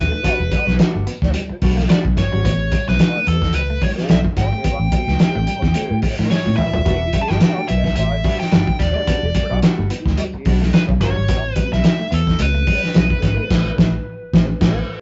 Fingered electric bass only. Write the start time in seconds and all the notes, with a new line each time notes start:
0.40 E1
0.67 B1
0.80 muted fingered electric bass stroke
0.95 G1
1.22 D2
1.50 muted fingered electric bass stroke
1.62 B1
2.05 B1
2.17 G1
2.34 G#1
2.45 A1
2.88 B1
3.27 E2
3.55 C#2
4.10 B1
4.37 G#1
4.80 A1
5.08 C#2
5.36 A1
5.63 E2
5.91 A2
6.19 A2
6.46 A2
6.74 D#1
6.86 E1
7.30 G1
7.70 B1
7.98 A1
8.53 G1
8.80 D#1
9.23 E1
9.51 B1
9.63 muted fingered electric bass stroke
9.79 G1
10.06 D2
10.34 muted fingered electric bass stroke
10.46 B1
10.89 B1
11.01 G1
11.17 G#1
11.29 A1
11.72 B1
12.12 E2
12.40 C#2
12.95 B1
13.23 G#1
13.51 A1
13.78 A1
14.33 A1
14.61 A1